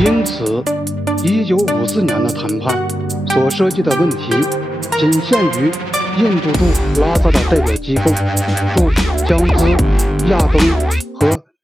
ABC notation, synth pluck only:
X:1
M:4/4
L:1/8
Q:"Swing 16ths" 1/4=148
K:Gm
V:1 name="Synth pluck"
[Dd]3 [Dd] z [Dd]3 | [Dd] z [Dd]3 [^F^f]3 | [Gg]3 [Gg] z [Gg]3 | [Bb] z [cc']3 [dd'] z2 |
z8 | z8 | z8 |]